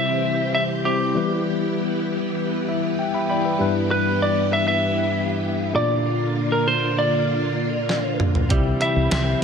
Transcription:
Already playing: C3 E3 G3 C4 E4 G4 C5 E5
0.55 E5
0.84 G3 C4 E4 G4 C5
1.14 E3 G3 B3 E4 B4
2.68 E5
2.99 G5
3.14 E5 B5
3.29 D5 G5 B5
3.45 B4 E5
3.59 G2 G3 D4 E4 G4 B4
3.91 B4
4.22 D5
4.53 E5
4.68 E5
5.73 A#2 D3 A#3 D4 F4 D5
6.52 A#4
6.67 C5
6.99 D5
7.89 snare
8.20 mid tom
8.35 floor tom
8.49 C2 C3 E3 G3 C4 E4 G4 E5, kick, closed hi-hat
8.81 E4 E5, closed hi-hat
8.96 C2
9.11 C2 C4 E5, snare, closed hi-hat, tambourine

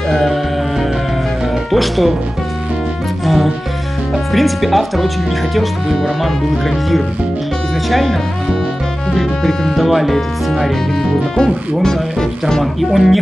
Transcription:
Already playing: D#2 G#4
0.11 D#4 F#4 A#4, high conga, high timbale, short guiro
0.27 F#4, high timbale, short guiro
0.43 D#2, high conga, high timbale, long guiro
0.61 D4
0.76 A#1 D#4 F#4 A#4, high conga, high timbale, short guiro
0.92 F4, high timbale, short guiro
1.08 A#1, high conga, high timbale, long guiro
1.25 G#4
1.40 D4 F4 A#4, high conga, high timbale, short guiro
1.57 high timbale, short guiro
1.73 A#1, high conga, high timbale, long guiro
1.83 high timbale
1.89 F5
2.05 A#1 D4 F4 A#4 G#5, high conga, low conga, low timbale, short guiro
2.16 low timbale
2.21 short guiro
2.26 low timbale
2.37 D#2 F#4, cowbell, low conga, long guiro
2.69 D#4 F4 F#4 A#4, high conga, short guiro
2.85 high conga, short guiro
3.02 F#2 D#4, cowbell, low conga, long guiro
3.19 F#4
3.33 F#2 D#4 F#4 A#4, high conga, low conga, low timbale, short guiro
3.50 short guiro
3.66 C#2 F4, cowbell, long guiro
3.83 C#4
3.97 C4 C#4 F4 G#4, high conga, short guiro
4.14 C#4, high conga, short guiro
4.30 F2, cowbell, low conga, long guiro
4.61 F2 C#4 F4 G#4, high conga, short guiro
4.78 short guiro
4.94 D#2 F#4, cowbell, low conga, long guiro
5.25 D#4 F4 F#4 A#4, high conga, short guiro
5.42 short guiro
5.58 F#2 D#4, cowbell, low conga, long guiro
5.76 F#4
5.90 F#2 D#4 F#4 A#4, high conga, low conga, short guiro
6.07 short guiro
6.23 C#2 G#4, cowbell, long guiro
6.39 D#4
6.55 C#4 F4 G#4, high conga, short guiro
6.71 C#4, high conga, short guiro
6.87 F2, cowbell, low conga, long guiro
7.19 F2 C#4 F4 G#4 F5, high conga, low conga, short guiro
7.35 D#5, short guiro
7.51 D#2 F#4, cowbell, long guiro
7.84 D#4 F4 F#4 A#4, high conga, short guiro
8.00 high conga, short guiro
8.16 F#2 D#4, cowbell, low conga, long guiro
8.32 F#4
8.48 F#2 D#4 F#4 A#4, high conga, low conga, short guiro
8.64 short guiro
8.80 C#2 F4, cowbell, long guiro
8.97 C#4
9.11 C4 C#4 F4 G#4, high conga, short guiro
9.27 C#4, high conga, short guiro
9.44 F2, cowbell, low conga, long guiro
9.76 F2 C#4 F4 G#4, high conga, low conga, short guiro
9.92 short guiro
10.07 D#2 A#3, cowbell, long guiro
10.40 C#4 D#4 F#4 A#4, high conga, short guiro
10.56 short guiro
10.72 F#2 D#4, cowbell, low conga, long guiro
10.88 D#4
11.04 F#2 D#4 F#4 A#4, high conga, low conga, short guiro
11.20 F4, short guiro
11.36 C#2 C#4 F4 G#4, high conga, high timbale, long guiro
11.84 C#2 C#4 F4 G#4, high conga, high timbale, long guiro
12.16 A#1 D4 F4 G#4 A#4, high conga, high timbale, long guiro
12.48 A#1 D4 F4 G#4 A#4, high conga, high timbale, long guiro
12.65 D#2 D#4, high conga, long guiro
12.82 F#4
12.96 D#4 F#4 A#4, high conga, short guiro

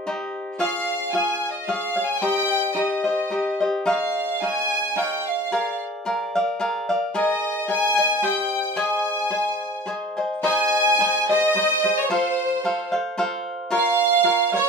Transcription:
0.07 D#4 G4 C5 D#5
0.59 F4 G#4 C#5 F5
1.12 F4 G#4 C#5 F5 G#5
1.51 D#5
1.65 F4 G#4 C#5 F5
1.96 G#4 C#5 F5
2.06 G#5
2.19 D#4 G4 C5 D#5 G5
2.74 D#4 G4 C5 D#5
3.04 G4 C5 D#5
3.30 D#4 G4 C5 D#5
3.60 G4 C5 D#5
3.86 D#4 G#4 C#5 F5
4.42 D#4 G#4 C#5 F5 G#5
4.96 D#4 G#4 C#5 F5 G5
5.27 F5
5.52 G#4 A#4 D5 F5
6.05 G#4 A#4 D5 F5
6.35 A#4 D5 F5
6.60 G#4 A#4 D5 F5
6.89 A#4 D5 F5
7.14 G#4 A#4 D#5 G#5
7.68 G#4 A#4 D#5 G#5
7.98 A#4 D#5 G#5
8.22 G4 C5 D#5 G5
8.27 G5
8.76 G#4 C5 D#5 G#5
8.81 G#5
9.31 G#4 C5 D#5 G#5
9.86 G#4 C5 D#5 G#5
10.17 C5 D#5 G#5
10.43 D#4 G#4 C5 D#5 G#5
10.99 D#4 G#4 C5 D#5
11.29 G#4 C5 D#5
11.54 D#4 G#4 C5 D#5
11.84 G#4 C5 D#5
11.99 C#5
12.10 F4 A4 C5 F5
12.64 F4 A4 C5 F5
12.92 A4 C5 F5
13.17 F4 A4 C5 F5
13.70 F4 A#4 C#5 F5
13.75 F5
14.24 F4 A#4 C#5 F5
14.52 A#4 C#5 F5

